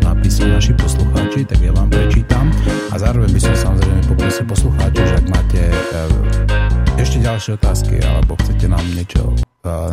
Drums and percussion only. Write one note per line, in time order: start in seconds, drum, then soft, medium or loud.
0.02 kick loud
0.02 closed hi-hat medium
0.24 closed hi-hat medium
0.40 closed hi-hat medium
0.79 kick loud
0.79 cross-stick loud
0.79 closed hi-hat medium
0.99 closed hi-hat soft
1.16 closed hi-hat medium
1.38 closed hi-hat soft
1.54 kick loud
1.54 closed hi-hat medium
1.76 closed hi-hat soft
1.93 closed hi-hat medium
2.14 kick medium
2.30 kick loud
2.30 cross-stick loud
2.30 closed hi-hat medium
2.52 closed hi-hat soft
2.68 open hi-hat medium
2.90 closed hi-hat soft
3.06 kick loud
3.06 closed hi-hat medium
3.28 closed hi-hat medium
3.44 closed hi-hat medium
3.65 closed hi-hat soft
3.82 kick loud
3.82 cross-stick loud
3.82 closed hi-hat medium
4.03 closed hi-hat soft
4.19 closed hi-hat medium
4.58 kick loud
4.58 closed hi-hat medium
4.79 cross-stick medium
4.79 closed hi-hat soft
4.96 closed hi-hat medium
5.17 kick medium
5.17 closed hi-hat soft
5.34 kick loud
5.34 cross-stick loud
5.34 closed hi-hat medium
5.56 closed hi-hat soft
5.72 open hi-hat medium
6.10 kick loud
6.10 closed hi-hat medium
6.33 closed hi-hat medium
6.49 closed hi-hat medium
6.70 closed hi-hat soft
6.87 kick loud
6.87 cross-stick loud
6.87 closed hi-hat medium
7.08 closed hi-hat soft
7.24 closed hi-hat medium
7.63 kick loud
7.63 closed hi-hat medium
7.84 closed hi-hat soft
8.02 closed hi-hat medium
8.23 kick medium
8.39 kick loud
8.39 cross-stick loud
8.39 closed hi-hat medium
8.61 closed hi-hat soft
8.77 cross-stick medium
8.77 open hi-hat medium
8.99 closed hi-hat soft
9.16 kick loud
9.16 closed hi-hat medium
9.37 closed hi-hat medium